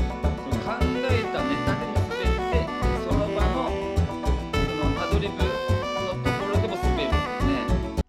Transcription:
Already playing: B3
0.09 A3 B3 F#4 D5 F#5 B5, muted upright bass stroke
0.23 D2 F#3 A3 B3 F#4 D5 F#5 A5
0.37 A3 B3 F#4 D5 F#5 B5
0.51 A2 D3 F#3 A3 B3 F#4 D5 F#5 B5
0.66 A3 B3 F#4 D5 F#5 B5, muted upright bass stroke
0.80 D2 D3 F#3 A3 B3 F#4 A4 D5 F#5 B5
0.94 A3 B3 F#4 B4 D5 F#5 A5, muted upright bass stroke
1.09 F#2 D3 F#3 A3 B3 F#4 A4 D5 F#5 B5
1.23 A3 B3 F#4 D5 F#5 A5, muted upright bass stroke
1.37 A2 F#3 A3 B3 D4 F#4 D5 F#5 A5
1.52 B2 A3 B3 F#4 D5 F#5 A5
1.67 B2 D3 F#3 A3 B3 F#4 D5 F#5 A5
1.81 A3 B3 F#4 D5 F#5 A5, muted upright bass stroke
1.95 F#2 D3 F#3 A3 B3 F#4 D5 F#5 A5
2.09 B3 F#4 B4 D5 F#5 A5
2.13 A3
2.24 B1 D3 F#3 A3 B3 F#4 A4 D5 F#5 A5
2.37 B3 F#4 D5 F#5 B5, muted upright bass stroke
2.42 A3
2.52 D2 F#3 A3 B3 E4 D5 F#5 B5
2.56 F#4
2.66 B3 D4 F#4 D5 F#5 A5, muted upright bass stroke
2.71 A3
2.81 A1 D3 F#3 A3 B3 F#4 D5 F#5 A5
2.95 A3 B3 F#4 D5 F#5 A5, muted upright bass stroke
2.99 A3
3.10 G1 G2 D3 E3 G3 G#3 B3 E4 D5 G5 B5
3.24 E3 G3 B3 E4 D5 G5 B5, muted upright bass stroke
3.38 B1 G2 D3 E3 F#3 G3 B3 E4 D5 G5 B5
3.52 E3 G3 B3 E4 D5 G5 A5
3.56 E3
3.66 D2 E3 G3 B3 D5 G5 A5
3.71 E4
3.81 E2 G3 B3 E4 D5 G5 B5
3.85 E3
3.96 E2 G2 D3 E3 G3 B3 E4 D5 G5 D6
4.09 B3 E4 D5 G5 B5, muted upright bass stroke
4.13 E3 G3
4.23 B1 G2 D3 E3 G3 D5 G5 B5
4.27 B3 E4
4.37 B3 E4 D5 G5 B5
4.41 E3 G3
4.53 E1 G2 D3 E3 G3 B3 E4 A4 D5 G5 B5
4.66 G3 B3 E4 A4 D5 G5 A5
4.71 E3
4.81 G1 E3 G3 D5 G5 B5
4.85 B3 E4
4.95 G3 B3 E4 D5 G5, muted upright bass stroke
5.00 E3
5.10 D2 G2 D3 E3 G3 B3 E4 D5 G5 C#6
5.25 G3 B3 E4 D5 G5 B5, muted upright bass stroke
5.29 E3
5.39 D2 D3 F#3 A3 B3 F#4 C5 D5 F#5 A5
5.54 A3 B3 F#4 D5 F#5 A5, muted upright bass stroke
5.67 F#2 D3 F#3 A3 B3 F#4 D5 F#5 A5
5.82 A3 B3 F#4 D5 F#5 B5, muted upright bass stroke
5.96 A2 F#3 A3 B3 D5 F#5 B5
6.00 F#4
6.11 B2 A3 B3 F#4 D5 F#5 B5
6.25 B2 D3 F#3 A3 B3 F#4 D5 F#5 A5
6.39 A3 B3 D4 F#4 D5 F#5 B5, muted upright bass stroke
6.53 F#2 D3 F#3 A3 B3 E4 F#4 D5 F#5 A5
6.68 A3 B3 F#4 D5 F#5 A5, muted upright bass stroke
6.82 B1 D3 F#3 A3 B3 F#4 D5 F#5 A5
6.97 A3 B3 E4 F#4 D5 F#5 A5
7.10 D2 F#3 A3 B3 D4 F#4 D5 F#5 A5
7.24 A3 B3 F#4 D5 A5, muted upright bass stroke
7.40 G1 D3 F#3 A3 B3 D4 F#4 D5 F#5 A5
7.53 A3 B3 F#4 D5 F#5 B5, muted upright bass stroke
7.68 A1 A2 F#3 A3 C#4 E4 C#5 E5 A5
7.83 A3 C#4 E4 C#5 E5 A5, muted upright bass stroke
7.97 C#2 A2 F#3 A3 C#5 A5

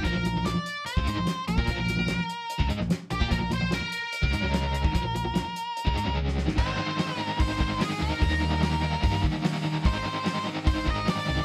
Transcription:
0.04 A#1 A#2 F3 A#4, kick, closed hi-hat
0.16 A#1 A#2 F3
0.25 A#1 A#2 F3, closed hi-hat
0.35 A#1 A#2 F3
0.45 A#1 A#2 F3 D5, snare, closed hi-hat
0.58 muted overdriven electric guitar stroke
0.66 closed hi-hat
0.86 C5, closed hi-hat
0.97 C#2 C#3 G#3, kick
1.07 G#2 G#3 D#4, closed hi-hat
1.17 A#1 A#2 F3
1.27 muted overdriven electric guitar stroke, snare, closed hi-hat
1.48 A#1 A#2 F3 A#4, closed hi-hat
1.58 A#2 A#3 F4, kick
1.67 A#1 A#2 F3, kick, closed hi-hat
1.78 A#1 A#2 F3
1.88 A#1 A#2 F3, closed hi-hat
1.98 A#1 A#2 F3
2.08 A#1 A#2 F3, snare, closed hi-hat
2.19 muted fingered electric bass stroke, muted overdriven electric guitar stroke
2.29 closed hi-hat
2.50 closed hi-hat
2.59 C#2 C#3 G#3, kick
2.69 G#2 G#3 D#4, closed hi-hat
2.80 A#1 A#2 F3, snare
2.90 muted overdriven electric guitar stroke, snare, closed hi-hat
3.10 A#1 A#2 F3 G4, closed hi-hat
3.21 A#2 A#3 F4, kick
3.30 A#1 A#2 F3 A#4, kick, closed hi-hat
3.41 A#1 A#2 F3
3.50 A#1 A#2 F3 C5, closed hi-hat
3.61 A#1 A#2 F3
3.71 A#1 A#2 F3 A#4, snare, closed hi-hat
3.82 muted overdriven electric guitar stroke, muted fingered electric bass stroke
3.92 closed hi-hat
4.13 closed hi-hat
4.23 C#2 C#3 G#3, kick
4.33 G#2 G#3 D#4, closed hi-hat
4.43 C#2 C#3 G#3 C#4
4.54 snare, closed hi-hat
4.74 closed hi-hat
4.84 G#1 G#2 D#3, kick
4.94 A#1 A#2 F3, kick, closed hi-hat
5.04 A#1 A#2 F3
5.15 A#1 A#2 F3, closed hi-hat
5.25 A#1 A#2 F3
5.34 A#1 A#2 F3, snare, closed hi-hat
5.45 muted overdriven electric guitar stroke
5.56 closed hi-hat
5.77 closed hi-hat
5.85 C#2 C#3 G#3, kick
5.95 G#2 G#3 D#4, closed hi-hat
6.05 C#2 C#3 G#3 C#4
6.17 high tom
6.28 snare
6.38 snare
6.47 G#1 G#2 D#3, snare
6.57 G#1 G#2 D#3 G#3 C4 D#4 C5, kick, crash
6.78 G#2 D#3 G#3 C4 D#4
6.98 G#2 D#3 G#3 C4 D#4, snare, open hi-hat
7.18 G#2 D#3 G#3 C4 D#4 A#4
7.39 G#1 G#2 D#3 G#3 C4 D#4 C5, kick, open hi-hat
7.60 G#1 G#2 D#3 G#3 C4 D#4, kick
7.81 G#2 D#3 G#3 C4 D#4 G#4, snare, open hi-hat
8.01 D2 G#2 D#3 G#3 C4 D#4 A#4
8.22 D#2 D#3 G3 A#3 D#4, kick, open hi-hat
8.44 D#3 G3 A#3 D#4
8.63 D#3 G3 A#3 D#4, snare, open hi-hat
8.83 D#3 G3 A#3 D#4
9.03 G2 D#3 G3 A#3 D#4, kick, open hi-hat
9.24 D#3 G3 A#3 D#4, kick
9.44 D#3 G3 A#3 D#4, snare, open hi-hat
9.56 snare
9.64 D#3 G3 A#3 D#4
9.85 G#1 G#2 D#3 G#3 C4 D#4 C5, kick, open hi-hat
10.06 G#2 D#3 G#3 C4 D#4
10.25 G#2 D#3 G#3 C4 D#4, snare, open hi-hat
10.47 G#2 D#3 G#3 C4 D#4
10.66 G#1 G#2 D#3 G#3 C4 D#4 C5, kick, open hi-hat
10.87 G#1 G#2 D#3 G#3 C4 D#4 D#5, kick
11.07 G#2 D#3 G#3 C4 D#4 D5, snare, open hi-hat
11.28 C2 G#2 D#3 G#3 C4 D#4

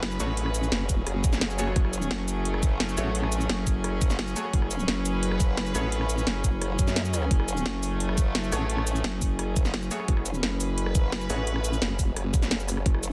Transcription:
Already playing: F#1 F#3 C#4 G#4 B4
0.03 snare, closed hi-hat
0.11 shaker
0.20 A1 A3 F#4 G#4 C#5, cross-stick, closed hi-hat, shaker
0.37 closed hi-hat
0.46 cross-stick
0.55 closed hi-hat, shaker
0.63 shaker
0.72 F#1, snare, closed hi-hat
0.89 kick, closed hi-hat, shaker
1.07 F#1, cross-stick, closed hi-hat
1.24 kick, closed hi-hat, shaker
1.33 snare, shaker
1.41 snare, closed hi-hat
1.50 shaker
1.59 A3 F#4 G#4 C#5, cross-stick, closed hi-hat, shaker
1.67 cross-stick
1.76 F#1 A3, kick, closed hi-hat
1.85 cross-stick
1.93 closed hi-hat, shaker
2.02 shaker
2.11 F#1, snare, closed hi-hat
2.28 closed hi-hat, shaker
2.45 closed hi-hat
2.54 cross-stick
2.63 kick, closed hi-hat, shaker
2.80 snare, closed hi-hat
2.89 shaker
2.97 A1 A3 F#4 G#4 C#5, cross-stick, closed hi-hat, shaker
3.15 closed hi-hat
3.23 cross-stick
3.32 closed hi-hat, shaker
3.41 shaker
3.49 F#1, snare, closed hi-hat
3.67 kick, closed hi-hat, shaker
3.84 cross-stick, closed hi-hat
4.01 kick, closed hi-hat, shaker
4.10 snare, shaker
4.19 snare, closed hi-hat
4.27 shaker
4.36 A3 F#4 G#4 C#5, cross-stick, closed hi-hat, shaker
4.45 cross-stick
4.53 F#1 B4, kick, closed hi-hat
4.62 cross-stick
4.71 closed hi-hat, shaker
4.79 shaker
4.88 F#1, snare, closed hi-hat
5.05 closed hi-hat, shaker
5.23 closed hi-hat
5.31 cross-stick
5.40 kick, closed hi-hat, shaker
5.57 snare, closed hi-hat
5.66 shaker
5.75 A1 A3 F#4 G#4 C#5, cross-stick, closed hi-hat, shaker
5.92 closed hi-hat
6.01 cross-stick
6.10 closed hi-hat, shaker
6.18 shaker
6.27 F#1, snare, closed hi-hat
6.44 kick, closed hi-hat, shaker
6.62 cross-stick, closed hi-hat
6.79 F#2, kick, closed hi-hat, shaker
6.88 snare, shaker
6.96 snare, closed hi-hat
7.05 shaker
7.14 cross-stick, closed hi-hat, shaker
7.22 cross-stick
7.31 F#1 A3, kick, closed hi-hat
7.40 cross-stick
7.48 closed hi-hat, shaker
7.57 shaker
7.66 F#1, snare, closed hi-hat
7.83 open hi-hat, shaker
8.00 closed hi-hat
8.09 cross-stick
8.18 kick, closed hi-hat, shaker
8.35 snare, closed hi-hat
8.44 shaker
8.52 A1 A3 F#4 G#4 C#5, cross-stick, open hi-hat, shaker
8.70 closed hi-hat
8.78 cross-stick
8.87 closed hi-hat, shaker
8.96 shaker
9.04 F#1, snare, closed hi-hat
9.22 kick, open hi-hat, shaker
9.39 cross-stick, closed hi-hat
9.56 kick, closed hi-hat, shaker
9.65 snare, shaker
9.74 snare, closed hi-hat
9.82 shaker
9.91 A3 F#4 G#4 C#5, cross-stick, open hi-hat, shaker
10.00 cross-stick
10.08 F#1 B4, kick, closed hi-hat
10.17 cross-stick
10.26 closed hi-hat, shaker
10.34 shaker
10.43 F#1, snare, closed hi-hat
10.60 open hi-hat, shaker
10.78 closed hi-hat
10.86 cross-stick
10.95 kick, closed hi-hat, shaker
11.12 snare, closed hi-hat
11.21 shaker
11.30 A1 A3 F#4 G#4 C#5, cross-stick, open hi-hat, shaker
11.47 closed hi-hat
11.56 cross-stick
11.64 closed hi-hat, shaker
11.73 shaker
11.82 F#1, snare, closed hi-hat
11.99 kick, open hi-hat, shaker
12.16 F#1, cross-stick, closed hi-hat
12.34 kick, closed hi-hat, shaker
12.42 snare, shaker
12.51 snare, closed hi-hat
12.60 shaker
12.68 cross-stick, open hi-hat, shaker
12.77 cross-stick
12.86 F#1 A3, kick, closed hi-hat
12.95 cross-stick
13.03 closed hi-hat, shaker

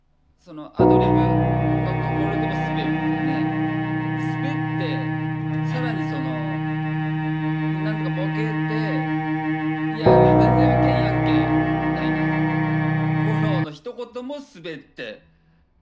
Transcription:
0.79 B1 D#3 D#4 F#4 B4
5.50 D#3
10.06 B1 D#3 D#4 F#4 B4

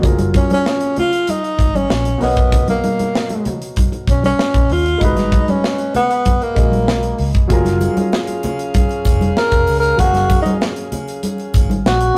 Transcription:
0.00 F#1 F#3 F4 G#4, kick, closed hi-hat, low conga
0.06 A#4
0.18 closed hi-hat, muted conga, high conga
0.34 C#4, kick, closed hi-hat, high conga
0.50 C#4, closed hi-hat, high conga
0.66 snare, muted conga
0.80 closed hi-hat
0.96 F4, closed hi-hat, low conga
1.13 closed hi-hat
1.27 D#4, closed hi-hat, muted conga, high conga
1.44 closed hi-hat
1.59 G#1, kick, closed hi-hat
1.75 C#4, closed hi-hat, high conga
1.90 A#1, snare, muted conga
2.05 closed hi-hat, muted conga
2.18 B1 B2 D#4 A#4, open hi-hat
2.22 B3 C#5, snare
2.37 kick, closed hi-hat
2.52 kick, closed hi-hat, muted conga, low conga
2.68 A#3, closed hi-hat, high conga
2.84 closed hi-hat, high conga
2.99 closed hi-hat, high conga
3.15 snare, muted conga
3.29 closed hi-hat, muted conga
3.45 closed hi-hat, low conga
3.62 closed hi-hat
3.76 kick, closed hi-hat, muted conga, high conga
3.92 closed hi-hat, muted conga
4.07 B1 C#4, kick, closed hi-hat
4.23 C#4, closed hi-hat, high conga
4.39 snare, muted conga
4.54 A#1, kick, closed hi-hat, muted conga
4.70 D#2 F4, open hi-hat
4.86 closed hi-hat
4.98 G#1 G#3 D#4 F#4, kick, closed hi-hat, low conga
5.03 D#4 B4
5.16 snare, closed hi-hat, muted conga, high conga
5.32 kick, closed hi-hat, high conga
5.48 C#4, closed hi-hat, high conga
5.64 snare
5.78 closed hi-hat
5.94 B3, closed hi-hat, low conga
6.11 closed hi-hat
6.25 kick, closed hi-hat, muted conga, high conga
6.41 A#3, closed hi-hat, muted conga
6.55 A#1 G#3 D#4 F#4 G#4, kick, closed hi-hat
6.72 closed hi-hat, high conga
6.87 B1, snare, muted conga
7.03 closed hi-hat
7.18 C#2, open hi-hat
7.35 kick, closed hi-hat
7.48 F#1 F#3 C#4 F4 G#4 F5, kick, closed hi-hat, muted conga, low conga, muted triangle
7.53 A#4
7.65 snare, closed hi-hat, muted conga, high conga, muted triangle
7.81 closed hi-hat, high conga, triangle
7.97 closed hi-hat, high conga, muted triangle
8.13 snare, muted conga, muted triangle
8.27 closed hi-hat, muted conga, muted triangle
8.43 closed hi-hat, low conga, triangle
8.59 closed hi-hat, muted triangle
8.74 kick, closed hi-hat, muted conga, high conga, muted triangle
8.89 closed hi-hat, muted triangle
9.05 F1, kick, closed hi-hat, triangle
9.21 closed hi-hat, high conga, muted triangle
9.37 A#4, snare, muted conga, muted triangle
9.51 F1, kick, closed hi-hat, muted triangle
9.67 C#2, open hi-hat, triangle
9.80 A#4, closed hi-hat, muted triangle
9.97 F#1 F#3 F#4 F5, kick, closed hi-hat, low conga, muted triangle
10.01 G#4 A#4
10.13 snare, closed hi-hat, muted conga, high conga, muted triangle
10.30 kick, closed hi-hat, high conga, triangle
10.42 D#4, closed hi-hat, high conga, muted triangle
10.61 snare, muted conga, muted triangle
10.76 closed hi-hat, muted triangle
10.92 closed hi-hat, low conga, triangle
11.08 closed hi-hat, muted triangle
11.23 closed hi-hat, high conga, muted triangle
11.38 closed hi-hat, muted triangle
11.54 G#1, kick, closed hi-hat, triangle
11.70 closed hi-hat, high conga, muted triangle
11.86 A#1 F#4, snare, muted triangle
12.01 closed hi-hat, muted triangle
12.14 B2

